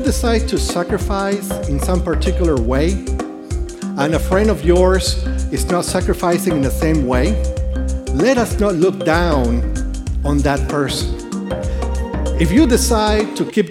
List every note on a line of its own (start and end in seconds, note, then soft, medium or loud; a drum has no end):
0.07 0.45 C2 loud
0.07 kick loud
0.07 closed hi-hat medium
0.07 shaker soft
0.26 0.55 C4 loud
0.39 shaker medium
0.57 0.65 C2 medium
0.57 0.68 G4 medium
0.57 closed hi-hat soft
0.57 shaker soft
0.69 1.00 D#4 medium
0.69 snare medium
0.69 closed hi-hat medium
0.69 shaker soft
0.89 frame drum medium
1.01 1.12 C2 medium
1.01 1.18 F4 medium
1.01 kick loud
1.01 closed hi-hat medium
1.01 shaker medium
1.19 closed hi-hat soft
1.19 shaker soft
1.32 1.49 G3 loud
1.32 closed hi-hat medium
1.32 shaker soft
1.50 1.80 C5 medium
1.50 frame drum medium
1.63 2.02 C2 loud
1.63 kick loud
1.63 shaker medium
1.82 2.11 G4 medium
1.82 snare medium
1.82 closed hi-hat soft
1.82 shaker soft
1.95 closed hi-hat medium
1.95 shaker soft
2.13 2.49 C2 loud
2.13 2.20 D#4 medium
2.13 frame drum medium
2.26 2.74 C5 loud
2.26 closed hi-hat soft
2.26 shaker medium
2.44 closed hi-hat soft
2.44 shaker soft
2.57 2.95 C2 loud
2.57 kick loud
2.57 closed hi-hat medium
2.57 shaker soft
2.76 3.05 C4 loud
2.89 shaker medium
3.07 3.15 C2 medium
3.07 3.18 G4 medium
3.07 closed hi-hat soft
3.07 shaker soft
3.19 3.50 D#4 medium
3.19 snare medium
3.19 closed hi-hat medium
3.19 shaker soft
3.51 3.62 C2 medium
3.51 3.69 F4 medium
3.51 kick loud
3.51 closed hi-hat soft
3.51 shaker medium
3.69 closed hi-hat soft
3.69 shaker soft
3.82 3.99 G3 medium
3.82 closed hi-hat medium
3.82 shaker soft
4.01 4.30 C5 loud
4.13 4.52 C2 loud
4.13 kick loud
4.13 shaker medium
4.32 4.62 G4 medium
4.32 snare medium
4.32 closed hi-hat soft
4.32 frame drum loud
4.32 shaker soft
4.44 closed hi-hat medium
4.44 shaker soft
4.63 4.99 C2 medium
4.63 4.71 D#4 medium
4.76 5.24 C5 loud
4.76 closed hi-hat soft
4.76 shaker medium
4.95 closed hi-hat soft
4.95 shaker soft
5.07 5.45 C2 loud
5.07 kick loud
5.07 closed hi-hat medium
5.07 shaker soft
5.26 5.55 C4 loud
5.39 shaker medium
5.57 5.65 C2 medium
5.57 5.68 G4 medium
5.57 closed hi-hat soft
5.57 shaker soft
5.70 6.00 D#4 medium
5.70 snare medium
5.70 closed hi-hat medium
5.70 shaker soft
5.88 frame drum medium
6.01 6.12 C2 medium
6.01 6.19 F4 medium
6.01 kick loud
6.01 closed hi-hat soft
6.01 shaker medium
6.19 closed hi-hat soft
6.19 shaker soft
6.32 6.49 G3 loud
6.32 closed hi-hat medium
6.32 shaker soft
6.50 6.80 C5 loud
6.50 frame drum medium
6.63 7.02 C2 loud
6.63 kick loud
6.63 shaker medium
6.82 7.11 G4 medium
6.82 snare medium
6.82 closed hi-hat soft
6.82 shaker soft
6.95 closed hi-hat medium
6.95 shaker soft
7.13 7.49 C2 loud
7.13 7.20 D#4 medium
7.13 frame drum medium
7.26 7.74 C5 medium
7.26 closed hi-hat soft
7.26 shaker medium
7.44 closed hi-hat soft
7.44 shaker soft
7.57 7.95 C2 loud
7.57 kick loud
7.57 closed hi-hat medium
7.57 shaker soft
7.76 8.05 C4 loud
7.89 shaker medium
8.07 8.15 C2 medium
8.07 8.18 G4 medium
8.07 closed hi-hat soft
8.07 shaker soft
8.19 8.50 D#4 medium
8.19 snare medium
8.19 closed hi-hat medium
8.19 shaker soft
8.37 frame drum medium
8.51 8.62 C2 medium
8.51 8.68 F4 medium
8.51 kick loud
8.51 closed hi-hat medium
8.51 shaker medium
8.70 closed hi-hat soft
8.70 shaker soft
8.82 8.99 G3 loud
8.82 closed hi-hat medium
8.82 shaker soft
9.01 9.12 C5 loud
9.13 9.65 C2 loud
9.13 9.31 G4 medium
9.13 kick loud
9.13 shaker medium
9.32 9.44 C4 medium
9.32 snare medium
9.32 closed hi-hat soft
9.32 frame drum medium
9.32 shaker soft
9.44 closed hi-hat soft
9.44 shaker soft
9.63 9.99 G1 medium
9.63 9.75 D#4 medium
9.76 9.93 C4 loud
9.76 kick medium
9.76 closed hi-hat soft
9.76 shaker medium
9.94 closed hi-hat soft
9.94 shaker soft
10.06 10.45 C2 loud
10.06 13.51 A#3 medium
10.06 13.51 A#4 medium
10.06 kick loud
10.06 closed hi-hat medium
10.06 shaker soft
10.25 10.55 C4 loud
10.39 shaker medium
10.57 10.65 C2 medium
10.57 10.68 G4 medium
10.57 closed hi-hat soft
10.57 shaker soft
10.69 11.00 D4 medium
10.69 snare medium
10.69 closed hi-hat medium
10.69 shaker soft
10.88 frame drum medium
11.01 11.12 C2 medium
11.01 11.18 F4 medium
11.01 kick loud
11.01 closed hi-hat soft
11.01 shaker medium
11.19 closed hi-hat soft
11.19 shaker soft
11.32 11.49 G3 loud
11.32 closed hi-hat medium
11.32 shaker soft
11.51 11.80 C5 loud
11.51 frame drum medium
11.63 12.02 C2 loud
11.63 kick loud
11.63 shaker medium
11.82 12.11 G4 medium
11.82 snare medium
11.82 closed hi-hat soft
11.82 shaker soft
11.95 closed hi-hat soft
11.95 shaker soft
12.13 12.49 C2 loud
12.13 12.21 D4 medium
12.13 frame drum medium
12.26 12.74 C5 loud
12.26 closed hi-hat soft
12.26 shaker medium
12.45 closed hi-hat soft
12.45 shaker soft
12.57 12.95 C2 loud
12.57 kick loud
12.57 closed hi-hat medium
12.57 shaker soft
12.76 13.05 C4 loud
12.89 shaker medium
13.07 13.15 C2 medium
13.07 13.19 G4 medium
13.07 closed hi-hat soft
13.07 shaker soft
13.20 13.50 D4 medium
13.20 snare medium
13.20 closed hi-hat medium
13.20 shaker soft